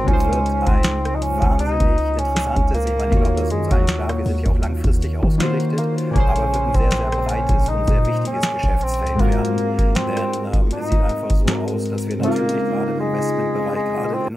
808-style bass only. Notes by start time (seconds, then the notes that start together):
0.08 C#2
0.67 C#2
1.42 C#2
1.81 C#2
2.56 C#2
3.12 D#2
3.50 F#2
3.71 D#2
4.26 D#2
4.46 D#2
4.84 D#2
5.23 D#3
6.16 A#1
6.75 A#1
7.49 A#1
7.88 A#2
8.64 A#1
9.01 C#2